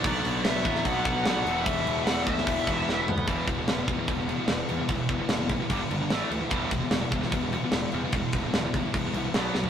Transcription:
<<
  \new Staff \with { instrumentName = "Lead electric guitar" } { \time 4/4 \key e \minor \tempo 4 = 148 d''4 e''4 fis''8 fis''8 fis''4 | e''4 fis''8 e''2 r8 | r1 | r1 |
r1 | r1 | }
  \new Staff \with { instrumentName = "Distorted electric guitar" } { \time 4/4 \key e \minor <b, fis b d' fis'>2~ <b, fis b d' fis'>8 <b, fis b d' fis'>8 <b, fis b d' fis'>8 <e b e' g'>8~ | <e b e' g'>2 <e b e' g'>8 <e b e' g'>4 r8 | <e b e' g' b'>8 <e b e' g' b'>8 <e b e' g' b'>8 <e b e' g' b'>8 <e b e' g' b'>8 <e b e' g' b'>8 <e b e' g' b'>8 <e b e' g' b'>8 | <e b e' g' b'>8 <e b e' g' b'>8 <e b e' g' b'>8 <e b e' g' b'>8 <g d' g' d''>8 <g d' g' d''>8 <a, e a e'>8 <a, e a e'>8 |
<e g b e'>8 <e g b e'>8 <e g b e'>8 <e g b e'>8 <e g b e'>8 <e g b e'>8 <e g b e'>8 <e g b e'>8 | <e g b e'>8 <e g b e'>8 <e g b e'>8 <e g b e'>8 <e g b e'>8 <e g b e'>8 <b, fis b fis'>8 <b, fis b fis'>8 | }
  \new Staff \with { instrumentName = "Distorted electric guitar" } { \clef bass \time 4/4 \key e \minor <b, fis b>4. <b, fis b>2 <e, b, e>8~ | <e, b, e>4 <e, b, e>2~ <e, b, e>8 r8 | <e, b, e>8 <e, b,>16 <e, b,>16 <e, b,>16 <e, b,>16 <e, b,>16 <e, b,>16 <e, b,>16 <e, b,>16 <e, b,>16 <e, b,>16 <e, b,>8 <e, b,>16 <e, b,>16 | <e, b,>8 <e, b,>16 <e, b,>16 <e, b,>16 <e, b,>16 <e, b,>16 <e, b,>16 <g, d g>16 <g, d>16 <g, d>16 <g, d>16 <a, e a>8 <a, e>16 <a, e>16 |
<e, b, e>8 <e, b,>16 <e, b,>16 <e, b,>16 <e, b,>16 <e, b,>16 <e, b,>16 <e, b,>16 <e, b,>16 <e, b,>16 <e, b,>16 <e, b,>8 <e, b,>16 <e, b,>16 | <e, b,>8 <e, b,>16 <e, b,>16 <e, b,>16 <e, b,>16 <e, b,>16 <e, b,>16 <e, b,>16 <e, b,>16 <e, b,>16 <e, b,>16 <b, fis b>8 <b, fis>16 fis16 | }
  \new Staff \with { instrumentName = "Distorted electric guitar" } { \clef bass \time 4/4 \key e \minor <b, fis b>4. <b, fis b>4. <b, fis b>8 <e, b, e>8~ | <e, b, e>4 <e, b, e>4. <e, b, e>4 r8 | <e, b, e>8 <e, b,>16 <e, b,>16 <e, b,>16 <e, b,>16 <e, b,>16 <e, b,>16 <e, b,>16 <e, b,>16 <e, b,>16 <e, b,>16 <e, b,>8 <e, b,>16 <e, b,>16 | <e, b,>8 <e, b,>16 <e, b,>16 <e, b,>16 <e, b,>16 <e, b,>16 <e, b,>16 <g, d g>16 <g, d>16 <g, d>16 <g, d>16 <a, e a>8 <a, e>16 <a, e>16 |
<e, b, e>8 <e, b,>16 <e, b,>16 <e, b,>16 <e, b,>16 <e, b,>16 <e, b,>16 <e, b,>16 <e, b,>16 <e, b,>16 <e, b,>16 <e, b,>8 <e, b,>16 <e, b,>16 | <e, b,>8 <e, b,>16 <e, b,>16 <e, b,>16 <e, b,>16 <e, b,>16 <e, b,>16 <e, b,>16 <e, b,>16 <e, b,>16 <e, b,>16 <b, fis b>8 <b, fis>16 r16 | }
  \new Staff \with { instrumentName = "Picked electric bass" } { \clef bass \time 4/4 \key e \minor b,,8 b,,8 b,,8 a,,8 b,,8 b,,8 b,,8 e,,8 | e,,8 e,,8 e,,8 d,8 e,,8 e,,8 e,,8 d,8 | e,,8 e,,8 e,,8 e,,8 e,,4 e,,8 e,8 | e,,8 e,,8 fis,,4 g,,8 g,,8 a,,8 d,8 |
e,,8 e,,8 e,,8 e,,8 e,,4 e,,8 e,8 | e,,8 e,,8 e,,4 e,,8 c,8 b,,8 b,,8 | }
  \new DrumStaff \with { instrumentName = "Drums" } \drummode { \time 4/4 <cymc bd>8 cymc8 <cymc sn>8 <cymc bd>16 sn16 <cymc bd>8 <cymc bd>8 <cymc sn>8 cymc8 | <cymc bd>8 cymc8 <cymc sn>8 <cymc bd>16 sn16 <cymc bd>8 <cymc bd>8 sn8 toml16 tomfh16 | <cymc bd>8 <cymc bd>8 <cymc sn>8 <cymc bd>8 <cymc bd>8 cymc8 <cymc sn>8 cymc8 | <cymc bd>8 <cymc bd>8 <cymc sn>8 <cymc bd>8 <cymc bd>8 cymc8 <cymc sn>8 cymc8 |
<cymc bd>8 <cymc bd>8 <cymc sn>8 <cymc bd>16 sn16 <cymc bd>8 cymc8 <cymc sn>8 cymc8 | <cymc bd>8 <cymc bd>8 <cymc sn>8 <cymc bd>8 <cymc bd>8 cymc8 <cymc sn>8 sn16 tomfh16 | }
>>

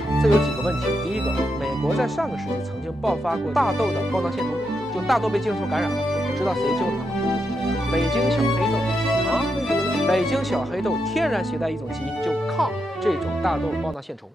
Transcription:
<<
  \new Staff \with { instrumentName = "Violin section" } { \time 2/4 \key g \major \tempo 4 = 113 a''8 e'''4 d'''8 | e'''8 c'''8 b''8 a''8 | g''4 r4 | g''8 d'''4 c'''8 |
b''8 a''8 fis''8 a''8 | g''8 d'''4 c'''8 | b''8 a''8 g''4 | \key d \major g''8 d'''4 cis'''8 |
a''8 e'''4 d'''8 | e'''8 d'''8 cis'''8 b''8 | a''4 r4 | d'8 a'4 g'8 |
fis'8 e'8 d'8 e'8 | }
  \new Staff \with { instrumentName = "Violin section" } { \time 2/4 \key g \major r8 <a' d''>16 r8. <b' d''>16 r16 | r8 <a' c''>16 r8. <a' ees''>16 r16 | r8 <b' d''>16 r8. <b' d''>16 r16 | g'8 d''4 c''8 |
b'8 a'8 fis'8 a'8 | g'8 d''4 c''8 | b'8 a'8 g'4 | \key d \major g'8 d''4 cis''8 |
a'8 e''4 d''8 | e''8 d''8 cis''8 b'8 | a'4 r4 | fis''4 d''4 |
cis''2 | }
  \new Staff \with { instrumentName = "Viola section" } { \time 2/4 \key g \major r8 <a fis'>16 r8. <g g'>16 r16 | r8 <c' e'>16 r8. <c' fis'>16 r16 | r8 <b g'>16 r8. <b g'>16 r16 | <d' g'>16 <b b'>16 <d' g'>16 <b b'>16 <d' g'>16 <b b'>16 <d' g'>16 <b b'>16 |
<d' fis'>16 <c' a'>16 <d' fis'>16 <c' a'>16 <d' fis'>16 <c' a'>16 <d' fis'>16 <c' a'>16 | <d' g'>16 <b b'>16 <d' g'>16 <b b'>16 <d' g'>16 <b b'>16 <d' g'>16 <b b'>16 | <g g'>16 <b e'>16 <g g'>16 <b e'>16 <g g'>16 <b e'>16 <g g'>16 <b e'>16 | \key d \major <b g'>16 <d' b'>16 <b g'>16 <d' b'>16 <bes g'>16 <d' bes'>16 <bes g'>16 <d' bes'>16 |
<e' a'>16 <cis' cis''>16 <e' a'>16 <cis' cis''>16 <d' fis'>16 <b d'>16 <d' fis'>16 <b d'>16 | <g e'>16 <b g'>16 <g e'>16 <b g'>16 <b e'>16 <d' gis'>16 <b e'>16 <d' gis'>16 | <a e'>16 <cis' a'>16 <a e'>16 <cis' a'>16 b8 a8 | d'8 a'4 g'8 |
fis'8 e'8 d'8 e'8 | }
  \new Staff \with { instrumentName = "Cello section" } { \time 2/4 \key g \major d4 b,4 | c4 d4 | g,4 e,8 d,8 | g8 d'4 c'8 |
b8 a8 fis8 a8 | g8 d'4 c'8 | b8 a8 g4 | \key d \major g8 d'4 cis'8 |
a8 e'4 d'8 | e'8 d'8 cis'8 b8 | a4 r4 | d'8 a'4 g'8 |
fis'8 e'8 d'8 e'8 | }
  \new Staff \with { instrumentName = "Double bass section" } { \clef bass \time 2/4 \key g \major d,4 b,,4 | c,4 d,4 | g,,4 d,4 | g,,2 |
a,,2 | g,,2 | e,,2 | \key d \major b,,4 bes,,4 |
a,,4 b,,4 | g,,4 gis,,4 | a,,4. r8 | d,8 a,4 g,8 |
fis,8 e,8 d,8 e,8 | }
>>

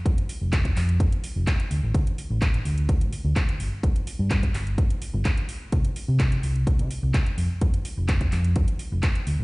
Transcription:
<<
  \new Staff \with { instrumentName = "Fingered electric bass" } { \clef bass \time 4/4 \key d \dorian \tempo 4 = 127 f,16 r8 f,,8 r16 f,8 r8. f,,16 r8 d,16 a,,16 | d,16 r8 a,,8 r16 d,8. a,,16 r16 d,16 r8 g,,16 r16 | g,,16 r8 g,8 r16 g,,8 r8. g,,16 r4 | c,16 r8 c8 r16 c,8. c16 r16 c,16 r8 f,16 r16 |
f,16 r8 f,,8 r16 f,8 r8. f,,16 r8 d,16 a,,16 | }
  \new DrumStaff \with { instrumentName = "Drums" } \drummode { \time 4/4 <hh bd>16 hh16 hho8 <hc hh bd>16 <hh bd>16 <hc hho>16 hh16 <hh bd>16 hh16 hho8 <hc hh bd>16 hh16 hho8 | <hh bd>16 hh16 hho8 <hc hh bd>16 hh16 hho16 hh16 <hh bd>16 hh16 hho8 <hc hh bd>16 hh16 hho8 | <hh bd>16 hh16 hho8 <hc hh bd>16 <hh bd>16 <hc hho>16 hh16 <hh bd>16 hh16 hho8 <hc hh bd>16 hh16 hho8 | <hh bd>16 hh16 hho8 <hc hh bd>16 hh16 hho16 hh16 <hh bd>16 hh16 hho8 <hc hh bd>16 hh16 hho8 |
<hh bd>16 hh16 hho8 <hc hh bd>16 <hh bd>16 <hc hho>16 hh16 <hh bd>16 hh16 hho8 <hc hh bd>16 hh16 hho8 | }
>>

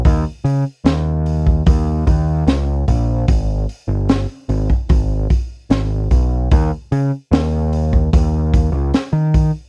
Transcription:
<<
  \new Staff \with { instrumentName = "Picked electric bass" } { \clef bass \time 4/4 \tempo 4 = 74 ees,16 r16 des16 r16 ees,4 ees,8 ees,8 des,8 bes,,8 | aes,,8 r16 g,,8 r16 aes,,16 r16 aes,,8 r8 aes,,8 ces,8 | ees,16 r16 des16 r16 ees,4 ees,8. des,16 r16 ees8 r16 | }
  \new DrumStaff \with { instrumentName = "Drums" } \drummode { \time 4/4 <hho bd>8 hho8 <hho sn>8 hho16 bd16 <hho bd>8 <hho bd>8 <hho sn>8 <hho bd>8 | <hho bd>8 hho8 <hho sn>8 hho16 bd16 <hho bd>8 <hho bd>8 <hho sn>8 <hho bd>8 | <hho bd>8 hho8 <hho sn>8 hho16 bd16 <hho bd>8 <hho bd>8 <hho sn>8 <hho bd>8 | }
>>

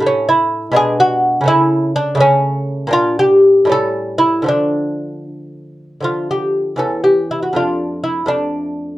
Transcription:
<<
  \new Staff \with { instrumentName = "Lute" } { \time 6/8 \key d \minor \tempo 4. = 81 cis'8 e'4 gis'8 fis'4 | e'4 d'8 cis'4. | f'8 g'4 a'4 e'8 | d'4. r4. |
f'8 g'4 a'8 g'8 e'16 fis'16 | f'4 e'8 d'4. | }
  \new Staff \with { instrumentName = "Lute" } { \clef bass \time 6/8 \key d \minor <a, a>4. <b, gis d'>4. | <cis a cis'>4. <cis a>4. | <bes, bes d'>4. <a, g cis'>4. | <d f a>2. |
<d f a>4. <e, e cis'>4. | <f, a d'>4. <f, a>4. | }
>>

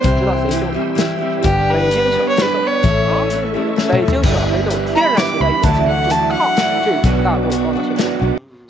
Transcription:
<<
  \new Staff \with { instrumentName = "Fiddle" } { \time 3/4 \key g \lydian \tempo 4 = 129 c''4 r2 | g'8 b'4~ b'16 cis''16 b'8 cis''8~ | cis''4 r2 | r4. b''8 d'''8 b''8 |
a''8 fis''8 a''8 fis''4.~ | fis''8 r2 r8 | }
  \new Staff \with { instrumentName = "Tonewheel organ" } { \time 3/4 \key g \lydian << { <c'' e'''>2. | <b' d'''>2. | <a' cis'''>2. | <g' b''>2. |
<fis' d'''>2. | <b' d'''>2. | } \\ { g''2.~ | g''2. | e''2. | e''2.~ |
e''2. | fis''2. | } >> }
  \new Staff \with { instrumentName = "Steel-string acoustic guitar" } { \time 3/4 \key g \lydian <c e c' e' g'>4 <e c' e' g'>8 <c' e' g'>8 <e c' e' g'>8 <c' e' g'>8 | <g, d g b d' g'>4 <g b d' g'>8 <g b d' g'>8 <g b d' g'>4 | <a, e a cis' e' a'>4 <a cis' e' a'>8 <a cis' e' a'>8 <a cis' e' a'>4 | <g d' e' b'>4 <g d' e' b'>8 <d' e' b'>8 <g d' e' b'>8 <d' e' b'>8 |
<d e a e' fis'>4 <e a e' fis'>8 <a e' fis'>8 <e a e' fis'>8 <a e' fis'>8 | <b, fis b d' fis'>4 <fis b d' fis'>8 <b d' fis'>8 <fis b d' fis'>8 <b d' fis'>8 | }
  \new Staff \with { instrumentName = "Clean electric guitar" } { \clef bass \time 3/4 \key g \lydian c8 e8 e8 g8 e'8 g8 | g,8 d8 g8 b8 d'8 b8 | a,8 e8 e8 a8 cis'8 a8 | <g, d e g b e'>2 <g, d e g b e'>4 |
<d fis a d' e'>2 <d fis a d' e'>4 | <b, fis b d' fis'>2 <b, fis b d' fis'>4 | }
  \new Staff \with { instrumentName = "Fingered electric bass" } { \clef bass \time 3/4 \key g \lydian c,2 r4 | g,,2 r4 | a,,2 r4 | g,,2 r8 cis,16 r16 |
d,2 r4 | b,,2 r8 b,,16 r16 | }
  \new DrumStaff \with { instrumentName = "Drums" } \drummode { \time 3/4 <hh bd>4 hh4 <hh sn>4 | <hh bd>4 hh4 <hh sn>4 | <hh bd>4 hh4 \tuplet 3/2 { sn8 toml8 tomfh8 } | <cymc bd>4 hh4 <hh sn>4 |
<hh bd>4 hh4 <hh sn>4 | <hh bd>4 hh4 <hh sn>4 | }
>>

